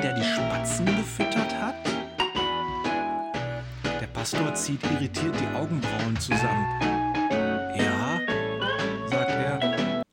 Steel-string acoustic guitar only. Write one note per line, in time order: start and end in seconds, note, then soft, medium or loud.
0.37 0.60 E3 medium
0.37 0.60 A#3 medium
0.37 0.60 C#4 medium
0.37 0.60 G4 medium
0.37 0.61 A#4 medium
0.86 0.99 E3 medium
0.86 0.99 A#3 medium
0.86 0.99 C#4 medium
0.86 0.99 G4 medium
0.86 0.99 A#4 medium
1.36 1.59 E3 medium
1.36 1.59 A#3 medium
1.36 1.59 C#4 medium
1.36 1.60 G4 medium
1.36 1.60 A#4 medium
1.86 1.98 E3 medium
1.86 1.98 A#3 medium
1.86 1.98 C#4 medium
1.86 1.99 G4 medium
1.86 1.99 A#4 medium
2.36 2.58 E3 medium
2.36 2.59 B3 medium
2.36 2.59 D4 medium
2.36 2.59 G#4 medium
2.84 2.97 E3 medium
2.84 2.97 B3 medium
2.84 2.97 D4 medium
2.84 2.97 G#4 medium
3.34 3.57 E3 medium
3.34 3.57 B3 medium
3.34 3.57 D4 medium
3.34 3.58 G#4 medium
3.84 3.96 E3 medium
3.84 3.97 B3 medium
3.84 3.96 D4 medium
3.84 3.97 G#4 medium
4.33 4.56 E3 medium
4.33 4.57 B3 medium
4.33 4.57 D4 medium
4.33 4.57 G#4 medium
4.84 4.96 E3 medium
4.84 4.96 B3 medium
4.84 4.96 D4 medium
4.84 4.96 G#4 medium
5.33 5.56 E3 medium
5.33 5.56 B3 medium
5.33 5.56 D4 medium
5.33 5.57 G#4 medium
5.83 5.95 E3 medium
5.83 5.95 B3 medium
5.83 5.95 D4 medium
5.83 5.95 G#4 medium
6.32 6.55 B2 medium
6.32 6.55 F#3 medium
6.32 6.55 A3 medium
6.32 6.55 D#4 medium
6.32 6.55 F#4 medium
6.82 6.94 B2 medium
6.82 6.94 F#3 medium
6.82 6.94 A3 medium
6.82 6.94 D#4 medium
6.82 6.94 F#4 medium
7.32 7.54 B2 medium
7.32 7.54 F#3 medium
7.32 7.54 A3 medium
7.32 7.54 D#4 medium
7.32 7.55 F#4 medium
7.80 7.92 B2 medium
7.80 7.92 F#3 medium
7.80 7.93 A3 medium
7.80 7.93 D#4 medium
7.80 7.93 F#4 medium
8.29 8.53 E3 medium
8.29 8.53 G3 medium
8.29 8.53 C#4 medium
8.29 8.53 E4 medium
8.29 8.53 A4 medium
8.79 8.92 E3 medium
8.79 8.92 G3 medium
8.79 8.92 C#4 medium
8.79 8.92 E4 medium
8.79 8.92 A4 medium
9.29 9.52 E3 medium
9.29 9.52 G3 medium
9.29 9.52 C#4 medium
9.29 9.52 E4 medium
9.29 9.52 A4 medium
9.77 9.90 E3 medium
9.77 9.90 G3 medium
9.77 9.90 C#4 medium
9.77 9.90 E4 medium
9.77 9.91 A4 medium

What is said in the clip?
der die Spatzen gefüttert hat? Der Pastor zieht irritiert die Augenbrauen zusammen. Ja, sagt er,